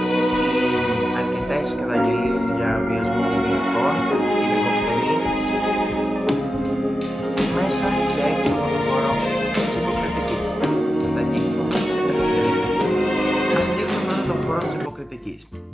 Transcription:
0.00 0.84 B2 medium
0.00 1.91 F#3 medium
0.00 1.92 F#3 medium
0.00 1.91 B3 medium
0.00 1.93 B3 medium
0.00 1.56 D#4 medium
0.00 1.92 D#4 medium
0.00 1.93 D#4 medium
0.00 1.56 F#4 medium
0.00 1.92 F#4 medium
0.00 1.62 B4 loud
0.00 1.92 B4 medium
0.00 1.96 A#5 medium
1.93 4.07 A#3 medium
1.93 4.08 C#4 medium
1.93 4.09 F#4 medium
1.93 4.09 A#4 medium
1.93 4.08 F5 medium
1.97 4.09 F#3 medium
1.97 4.09 A#3 medium
1.97 4.10 C#4 medium
1.97 4.09 A#4 medium
1.97 4.09 F5 medium
3.06 4.10 A#3 medium
3.06 4.10 C#4 medium
3.06 4.10 F#4 medium
4.10 5.17 G#2 medium
4.10 6.24 G#3 medium
4.10 6.24 C4 medium
4.10 6.25 D#4 medium
4.10 6.25 F#4 medium
4.10 6.26 G#4 medium
4.14 6.26 F#3 medium
4.14 6.27 G#3 medium
4.14 5.18 C4 medium
4.14 6.26 C4 medium
4.14 5.18 D#4 medium
4.14 6.26 D#4 medium
4.14 4.86 G#4 loud
4.14 6.26 G#4 medium
4.86 5.21 A#4 loud
5.22 6.27 C4 medium
5.22 6.26 D#4 medium
5.22 6.03 G#4 medium
6.27 7.03 C#2 loud
6.27 8.42 C#3 medium
6.27 7.34 C#3 medium
6.27 8.42 F3 medium
6.27 8.41 G#3 medium
6.27 8.42 G#3 medium
6.27 8.42 C4 medium
6.27 6.36 E4 medium
6.27 8.42 G#4 medium
6.27 8.43 G#4 medium
6.27 kick loud
6.27 ride medium
6.36 8.45 F4 medium
6.65 ride soft
7.01 8.42 G#1 medium
7.01 ride medium
7.37 8.43 C4 medium
7.37 8.43 F4 medium
7.37 8.43 G#4 medium
7.37 snare loud
7.37 clap loud
7.37 ride medium
7.73 ride soft
8.10 ride medium
8.43 9.20 D2 loud
8.43 9.50 D3 medium
8.43 10.59 F3 medium
8.43 10.58 G#3 medium
8.43 10.59 G#3 medium
8.43 10.58 A#3 medium
8.43 10.59 A#3 medium
8.43 8.52 C4 soft
8.43 10.60 D4 medium
8.43 10.59 F4 medium
8.43 10.59 G#4 medium
8.43 10.60 G#4 medium
8.43 kick loud
8.43 ride medium
8.49 10.62 D4 medium
8.49 9.52 F4 medium
8.49 9.21 A#4 loud
8.82 ride soft
9.18 10.59 G#1 medium
9.18 ride medium
9.23 9.57 C5 loud
9.55 10.61 F4 medium
9.55 snare loud
9.55 clap loud
9.55 ride loud
9.59 10.38 A#4 medium
9.91 ride soft
10.28 ride medium
10.60 11.32 D#2 loud
10.60 11.67 D#3 medium
10.60 12.77 D#3 medium
10.60 12.76 F#3 medium
10.60 12.75 A#3 medium
10.60 12.77 A#3 medium
10.60 12.76 C#4 medium
10.60 12.77 C#4 medium
10.60 12.76 D#4 medium
10.60 10.70 F4 medium
10.60 12.76 F#4 medium
10.60 kick loud
10.60 ride medium
10.65 12.77 A#4 medium
10.70 12.79 F#4 medium
11.00 ride soft
11.36 12.77 A#1 loud
11.36 ride medium
11.72 12.07 F#4 medium
11.72 snare loud
11.72 clap loud
11.72 ride loud
12.08 12.78 C#4 medium
12.08 12.78 F#4 medium
12.08 12.82 A#4 loud
12.08 ride soft
12.44 ride medium
12.79 13.49 G#1 loud
12.79 13.85 G#2 medium
12.79 14.86 D#3 medium
12.79 14.86 F#3 medium
12.79 14.86 G#3 medium
12.79 14.86 C4 medium
12.79 14.86 D#4 medium
12.79 14.86 F#4 medium
12.79 14.86 G#4 medium
12.79 kick loud
12.79 ride medium
12.83 14.23 D#4 medium
12.83 14.23 F#4 medium
12.83 14.27 C5 loud
13.17 ride soft
13.53 14.86 F#1 loud
13.53 ride medium
13.89 snare medium
13.89 clap loud
14.09 snare medium
14.25 14.42 D#5 medium
14.25 high tom medium
14.43 14.61 F5 medium
14.43 mid tom medium
14.61 14.86 F#5 medium
14.61 mid tom loud
14.80 floor tom medium

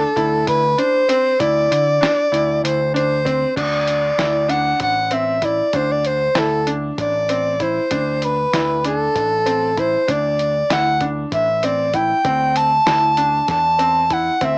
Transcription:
0.00 0.45 A4 medium
0.16 0.43 D2 medium
0.16 0.60 E4 medium
0.16 kick medium
0.16 closed hi-hat medium
0.47 0.74 D2 medium
0.47 0.80 B4 medium
0.47 kick medium
0.47 closed hi-hat medium
0.78 1.00 D4 medium
0.78 1.41 C5 loud
0.78 closed hi-hat soft
1.09 1.31 C4 medium
1.09 closed hi-hat medium
1.39 1.67 D2 medium
1.39 1.84 E4 medium
1.39 2.64 D5 loud
1.39 kick loud
1.39 closed hi-hat medium
1.71 1.98 D3 medium
1.71 closed hi-hat medium
2.01 2.23 D4 medium
2.01 snare loud
2.01 closed hi-hat medium
2.32 2.59 D2 medium
2.32 2.76 E4 medium
2.32 closed hi-hat medium
2.64 3.44 D2 medium
2.64 2.93 C5 medium
2.64 closed hi-hat medium
2.94 3.16 D4 medium
2.94 3.53 C5 medium
2.94 closed hi-hat medium
3.25 3.48 C4 medium
3.25 kick medium
3.25 closed hi-hat medium
3.56 4.10 D2 medium
3.56 4.00 D4 medium
3.56 4.51 D5 medium
3.56 kick medium
3.56 closed hi-hat medium
3.56 crash medium
3.88 closed hi-hat soft
4.18 4.72 D2 medium
4.18 4.40 E4 medium
4.18 snare medium
4.18 closed hi-hat medium
4.48 4.93 D4 medium
4.48 4.81 F#5 medium
4.48 closed hi-hat soft
4.80 5.60 A1 medium
4.80 5.15 F#5 medium
4.80 kick medium
4.80 closed hi-hat medium
5.11 5.34 C4 medium
5.11 5.46 E5 medium
5.11 closed hi-hat soft
5.42 5.65 E4 medium
5.42 5.77 D5 medium
5.42 kick medium
5.42 closed hi-hat soft
5.73 6.27 D2 medium
5.73 6.18 D4 medium
5.73 5.93 C5 medium
5.73 kick medium
5.73 closed hi-hat medium
5.92 6.08 D5 medium
6.05 6.40 C5 medium
6.05 closed hi-hat medium
6.35 6.90 D2 medium
6.35 6.58 E4 medium
6.35 6.73 A4 medium
6.35 snare medium
6.35 closed hi-hat medium
6.67 7.11 D4 medium
6.67 closed hi-hat medium
6.98 7.78 A1 medium
6.98 7.64 D5 medium
6.98 kick medium
6.98 closed hi-hat medium
7.29 7.51 C4 medium
7.29 closed hi-hat soft
7.60 7.82 E4 medium
7.60 8.26 C5 medium
7.60 kick medium
7.60 closed hi-hat medium
7.91 8.45 D2 medium
7.91 8.35 D4 medium
7.91 kick medium
7.91 closed hi-hat medium
8.22 8.86 B4 medium
8.22 closed hi-hat medium
8.53 9.07 D2 medium
8.53 8.75 E4 medium
8.53 snare medium
8.53 closed hi-hat medium
8.84 9.28 D4 medium
8.84 9.81 A4 medium
8.84 closed hi-hat medium
9.15 9.95 A1 medium
9.15 kick medium
9.15 closed hi-hat medium
9.46 9.68 C4 medium
9.46 closed hi-hat soft
9.78 9.99 E4 medium
9.78 10.13 C5 medium
9.78 kick medium
9.78 closed hi-hat soft
10.08 10.62 D2 medium
10.08 10.52 D4 medium
10.08 10.74 D5 medium
10.08 kick medium
10.08 closed hi-hat medium
10.39 closed hi-hat soft
10.70 11.24 D2 medium
10.70 10.92 E4 medium
10.70 11.07 F#5 medium
10.70 snare medium
10.70 closed hi-hat medium
11.01 11.45 D4 medium
11.01 kick medium
11.01 closed hi-hat soft
11.32 12.12 A1 medium
11.32 11.67 E5 medium
11.32 kick medium
11.32 closed hi-hat medium
11.63 11.85 C4 medium
11.63 11.97 D5 medium
11.63 closed hi-hat soft
11.94 12.16 E4 medium
11.94 12.59 G5 medium
11.94 kick medium
11.94 closed hi-hat medium
12.25 12.78 D2 medium
12.25 12.69 C4 medium
12.25 kick medium
12.25 closed hi-hat medium
12.56 13.49 A5 loud
12.56 closed hi-hat medium
12.86 13.40 D2 medium
12.86 13.08 E4 medium
12.86 snare medium
12.86 closed hi-hat medium
13.17 13.62 D4 medium
13.17 closed hi-hat medium
13.48 14.29 E2 medium
13.48 14.14 A5 medium
13.48 kick medium
13.48 snare soft
13.48 closed hi-hat medium
13.79 14.01 C4 medium
13.79 closed hi-hat soft
14.10 14.32 E4 medium
14.10 14.46 F#5 medium
14.10 kick medium
14.10 closed hi-hat medium
14.41 14.58 D2 medium
14.41 14.58 C4 medium
14.41 14.58 E5 medium
14.41 kick medium
14.41 closed hi-hat medium

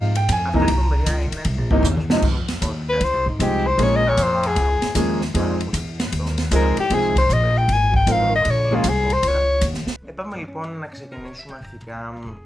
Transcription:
0.00 0.27 G#2 medium
0.00 0.10 D#4 medium
0.00 0.10 G#4 medium
0.00 0.16 F5 medium
0.15 0.28 G5 loud
0.15 ride medium
0.28 0.66 F2 medium
0.28 kick soft
0.28 hi-hat pedal soft
0.28 ride medium
0.33 0.55 G#5 medium
0.54 0.65 C3 medium
0.54 0.66 E3 medium
0.54 0.66 A#3 medium
0.54 0.66 D#4 medium
0.54 1.04 A#5 medium
0.54 kick soft
0.68 1.05 C2 medium
0.68 kick soft
0.68 ride medium
1.06 1.30 C#2 medium
1.06 kick soft
1.06 hi-hat pedal medium
1.06 ride medium
1.31 muted upright bass stroke soft
1.31 ride medium
1.45 1.57 C2 medium
1.45 kick soft
1.45 ride medium
1.57 1.70 A#1 medium
1.70 1.82 G1 medium
1.70 1.82 C3 medium
1.70 1.83 E3 medium
1.70 1.83 A#3 medium
1.70 1.83 D#4 medium
1.70 kick medium
1.83 2.21 E2 medium
1.83 hi-hat pedal medium
1.83 mid tom soft
1.97 mid tom medium
2.10 2.22 C3 medium
2.10 2.22 F3 medium
2.10 2.22 G#3 medium
2.10 2.22 D#4 medium
2.10 snare medium
2.22 2.60 F2 medium
2.22 kick medium
2.22 crash medium
2.48 snare soft
2.48 ride soft
2.62 2.99 D#2 medium
2.62 kick soft
2.62 hi-hat pedal medium
2.62 ride medium
2.89 3.06 B4 medium
3.01 3.13 C#2 medium
3.01 3.28 C5 medium
3.01 kick soft
3.01 ride medium
3.13 3.25 C2 medium
3.26 3.38 G#1 medium
3.26 3.44 D#4 soft
3.39 3.77 C2 medium
3.39 3.62 F3 medium
3.39 3.63 G#3 medium
3.39 3.63 C4 medium
3.39 3.63 D#4 medium
3.39 3.68 G4 medium
3.39 3.63 G#4 medium
3.39 kick soft
3.39 hi-hat pedal soft
3.39 ride medium
3.67 3.85 C5 medium
3.77 4.16 A#1 medium
3.77 4.01 F3 medium
3.77 4.01 G#3 medium
3.77 4.01 A#3 medium
3.77 4.02 C#4 medium
3.77 4.02 G#4 medium
3.77 kick soft
3.77 ride medium
3.83 3.98 C#5 medium
3.96 4.10 D#5 medium
4.09 4.24 C#5 medium
4.17 4.55 F2 medium
4.17 kick soft
4.17 hi-hat pedal medium
4.17 ride medium
4.22 4.48 C5 medium
4.43 4.97 G#4 medium
4.43 ride soft
4.56 4.80 C#2 medium
4.56 kick soft
4.56 ride medium
4.82 muted upright bass stroke soft
4.82 snare medium
4.82 ride soft
4.95 5.33 D#2 medium
4.95 5.18 F3 medium
4.95 5.18 G#3 medium
4.95 5.19 A#3 medium
4.95 5.19 C#4 medium
4.95 5.19 G#4 medium
4.95 kick soft
4.95 hi-hat pedal medium
4.95 ride medium
5.21 snare soft
5.34 5.72 F2 medium
5.34 5.57 F3 medium
5.34 5.57 G#3 medium
5.34 5.58 C4 medium
5.34 5.58 D#4 medium
5.34 5.58 G#4 medium
5.34 kick soft
5.34 ride medium
5.61 ride soft
5.73 6.11 E2 medium
5.73 kick soft
5.73 hi-hat pedal medium
5.73 ride medium
6.00 snare medium
6.00 ride soft
6.12 6.50 D#2 medium
6.12 kick soft
6.12 ride medium
6.26 snare soft
6.38 snare soft
6.38 ride soft
6.51 6.75 C#2 medium
6.51 6.74 F3 medium
6.51 6.75 G#3 medium
6.51 6.75 C4 medium
6.51 6.75 D#4 medium
6.51 6.75 G#4 medium
6.51 kick soft
6.51 hi-hat pedal medium
6.51 ride medium
6.55 6.77 A#4 medium
6.77 6.96 G4 medium
6.77 muted upright bass stroke soft
6.77 ride soft
6.90 7.28 C2 medium
6.90 7.13 F3 medium
6.90 7.13 G#3 medium
6.90 7.14 C4 medium
6.90 7.14 D#4 medium
6.90 7.14 G#4 medium
6.90 kick soft
6.90 ride medium
6.95 7.17 G#4 medium
7.16 7.35 C5 medium
7.16 kick medium
7.16 ride medium
7.29 7.67 A#1 medium
7.29 7.59 D#5 medium
7.29 kick soft
7.29 hi-hat pedal soft
7.58 7.74 G5 medium
7.68 8.06 G#1 medium
7.68 kick soft
7.68 ride medium
7.73 7.96 G#5 medium
7.94 8.13 G5 medium
7.94 kick medium
8.07 8.44 A1 medium
8.07 8.30 F3 medium
8.07 8.30 G#3 medium
8.07 8.30 C4 medium
8.07 8.30 D#4 medium
8.07 8.30 A#4 medium
8.07 kick soft
8.07 hi-hat pedal soft
8.07 ride medium
8.12 8.35 F5 medium
8.36 8.52 D#5 medium
8.45 8.83 A#1 medium
8.45 kick soft
8.45 ride medium
8.50 8.76 C#5 medium
8.71 8.83 F3 medium
8.71 8.83 G#3 medium
8.71 8.83 A#3 medium
8.71 8.84 C#4 medium
8.71 8.91 F4 medium
8.71 8.84 G#4 medium
8.84 9.22 C2 medium
8.84 kick soft
8.84 hi-hat pedal medium
8.84 ride medium
8.89 9.14 G#4 medium
9.10 9.29 C5 medium
9.10 ride soft
9.23 9.61 C#2 medium
9.23 kick soft
9.23 ride medium
9.28 9.64 C#5 medium
9.61 9.85 D#2 medium
9.61 kick soft
9.61 hi-hat pedal soft
9.61 ride medium
9.74 snare soft
9.86 muted upright bass stroke soft
9.86 snare soft

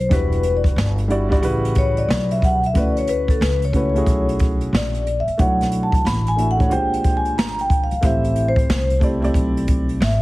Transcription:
0.00 0.13 C5 medium
0.09 0.74 E1 medium
0.09 0.98 G3 medium
0.09 0.98 D4 medium
0.09 0.99 E4 medium
0.09 0.99 F#4 medium
0.09 1.00 B4 medium
0.09 0.57 B4 medium
0.09 kick loud
0.09 closed hi-hat loud
0.32 closed hi-hat medium
0.43 closed hi-hat medium
0.57 0.87 D5 medium
0.64 kick medium
0.64 closed hi-hat medium
0.76 1.39 G1 medium
0.76 snare loud
0.98 closed hi-hat medium
1.08 1.27 G3 medium
1.08 1.27 D4 medium
1.08 1.28 E4 medium
1.08 1.28 F#4 medium
1.08 1.29 D5 medium
1.08 closed hi-hat medium
1.29 1.39 G3 medium
1.29 1.43 D4 medium
1.29 1.41 E4 medium
1.29 1.42 F#4 medium
1.29 1.44 D5 loud
1.29 kick medium
1.29 closed hi-hat soft
1.41 2.05 A1 medium
1.41 2.57 C#3 medium
1.41 2.57 G3 medium
1.41 2.58 E4 medium
1.41 2.58 F#4 medium
1.41 2.59 B4 loud
1.41 closed hi-hat loud
1.65 closed hi-hat medium
1.75 1.99 C#5 medium
1.75 kick medium
1.75 closed hi-hat medium
1.97 2.32 D5 medium
1.97 closed hi-hat soft
2.08 2.71 B1 medium
2.08 snare loud
2.31 2.43 E5 medium
2.31 closed hi-hat medium
2.42 2.63 F#5 medium
2.42 kick medium
2.42 closed hi-hat medium
2.63 2.77 E5 medium
2.63 closed hi-hat soft
2.73 3.38 D2 medium
2.73 3.62 A3 medium
2.73 3.63 C#4 medium
2.73 3.63 E4 medium
2.73 3.64 F#4 medium
2.73 3.64 B4 medium
2.73 kick loud
2.73 closed hi-hat medium
2.79 2.88 D5 medium
2.97 3.09 C#5 medium
2.97 closed hi-hat medium
3.07 3.31 B4 medium
3.07 closed hi-hat medium
3.28 3.35 A4 medium
3.28 kick medium
3.28 closed hi-hat medium
3.41 4.04 C#2 loud
3.41 3.61 B4 medium
3.41 snare medium
3.62 4.25 C#5 medium
3.62 closed hi-hat medium
3.73 3.91 A3 medium
3.73 3.92 C#4 medium
3.73 3.92 E4 medium
3.73 3.92 F#4 medium
3.73 3.93 B4 medium
3.73 kick medium
3.73 closed hi-hat medium
3.94 5.02 A3 medium
3.94 5.03 C#4 medium
3.94 5.03 E4 medium
3.94 5.04 F#4 medium
3.94 5.04 G#4 medium
3.94 closed hi-hat soft
4.06 4.69 B1 medium
4.06 kick medium
4.06 closed hi-hat medium
4.29 closed hi-hat medium
4.39 kick loud
4.39 closed hi-hat medium
4.61 closed hi-hat soft
4.73 5.24 A#1 medium
4.73 5.20 D5 medium
4.73 snare loud
4.94 closed hi-hat medium
5.07 closed hi-hat medium
5.20 5.41 E5 medium
5.27 muted upright bass stroke soft
5.27 closed hi-hat soft
5.37 6.02 B1 loud
5.37 6.26 A3 medium
5.37 6.27 D4 medium
5.37 6.27 E4 medium
5.37 6.27 F#4 medium
5.37 6.28 C#5 medium
5.37 5.85 F#5 medium
5.37 kick loud
5.37 closed hi-hat loud
5.61 snare soft
5.61 closed hi-hat medium
5.72 closed hi-hat medium
5.83 6.03 A5 medium
5.92 kick medium
5.92 closed hi-hat medium
6.05 6.67 A1 medium
6.05 6.28 B5 loud
6.05 snare loud
6.26 6.48 G#5 loud
6.26 closed hi-hat medium
6.36 6.55 A3 medium
6.36 6.55 D4 medium
6.36 6.56 E4 medium
6.36 6.56 F#4 medium
6.36 6.57 E5 medium
6.36 closed hi-hat medium
6.51 6.72 F#5 loud
6.57 6.70 A3 medium
6.57 6.68 D4 medium
6.57 6.71 E4 medium
6.57 6.71 F#4 medium
6.57 6.71 C#5 medium
6.57 kick medium
6.57 closed hi-hat soft
6.69 7.37 A#1 medium
6.69 7.85 G#3 medium
6.69 7.85 D4 medium
6.69 7.85 F4 medium
6.69 7.86 G4 medium
6.69 7.86 C5 medium
6.69 7.12 G5 loud
6.69 closed hi-hat loud
6.94 closed hi-hat medium
7.04 kick medium
7.04 closed hi-hat medium
7.17 7.38 G#5 medium
7.25 closed hi-hat soft
7.37 7.88 G#1 medium
7.37 7.60 A#5 medium
7.37 snare loud
7.59 7.82 G5 medium
7.59 closed hi-hat medium
7.70 kick loud
7.70 closed hi-hat medium
7.84 8.05 F5 medium
7.91 muted upright bass stroke soft
7.91 closed hi-hat soft
8.01 8.65 A1 loud
8.01 8.90 A3 medium
8.01 8.90 C4 medium
8.01 8.90 E4 medium
8.01 8.91 G4 medium
8.01 8.91 C5 medium
8.01 kick loud
8.01 closed hi-hat loud
8.05 8.49 E5 medium
8.24 closed hi-hat soft
8.35 closed hi-hat medium
8.48 9.09 C5 medium
8.56 kick medium
8.56 closed hi-hat medium
8.70 9.32 C2 loud
8.70 snare loud
8.90 closed hi-hat medium
9.00 9.18 A3 medium
9.00 9.19 C4 medium
9.00 9.19 E4 medium
9.00 9.20 G4 medium
9.00 9.20 D5 medium
9.00 kick medium
9.00 closed hi-hat medium
9.20 10.21 A3 medium
9.20 10.21 C4 medium
9.20 10.21 E4 medium
9.20 10.21 G4 medium
9.20 10.21 D5 medium
9.20 closed hi-hat soft
9.34 9.97 B1 medium
9.34 kick medium
9.34 closed hi-hat medium
9.57 closed hi-hat medium
9.68 kick medium
9.68 closed hi-hat medium
9.89 closed hi-hat soft
10.00 10.21 G#1 medium
10.00 10.21 E5 medium
10.00 snare loud

